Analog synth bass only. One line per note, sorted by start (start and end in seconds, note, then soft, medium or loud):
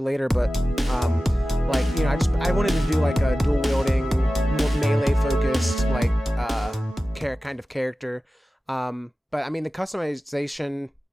0.31 0.47 E1 loud
0.54 0.71 E1 medium
0.78 0.95 E1 loud
1.02 1.19 E2 loud
1.26 1.42 E1 loud
1.50 1.66 E1 loud
1.73 1.90 B1 medium
1.97 2.14 F#1 loud
2.21 2.38 E1 loud
2.45 2.61 E1 loud
2.69 2.85 E1 loud
2.92 3.09 E2 medium
3.16 3.33 E1 loud
3.40 3.57 E1 loud
3.64 3.80 B1 medium
3.88 4.04 G#1 medium
4.11 4.28 A1 loud
4.35 4.52 A1 loud
4.59 4.76 A1 loud
4.83 5.00 A2 loud
5.07 5.23 A1 loud
5.30 5.47 A1 medium
5.54 5.71 E2 loud
5.78 5.95 G#1 medium
6.02 6.19 A1 loud
6.26 6.42 A1 medium
6.50 6.66 A1 loud
6.73 6.90 A2 loud
6.97 7.14 A1 loud
7.21 7.38 A1 loud
7.45 7.61 E2 loud
7.69 7.85 G#1 medium